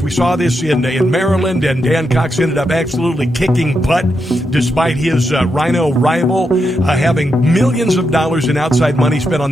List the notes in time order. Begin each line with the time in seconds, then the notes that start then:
0.17 B2
0.45 B2
0.73 B2
1.00 F#3
1.28 F#2
1.56 B2
1.83 B2
2.11 B2
2.38 F#3
2.66 F#2
2.93 B2
3.21 B2
3.48 B2
3.76 F#3
4.03 F#2
4.31 B2
4.58 B2
4.85 B2
5.13 B2
5.41 F#2
5.68 B2
5.96 B2
6.23 B2
6.51 F#3
6.78 F#2
7.06 B2
7.33 B2
7.61 B2
7.88 F#3
8.16 F#2
8.44 B2
8.71 B2
8.99 B2
9.26 F#3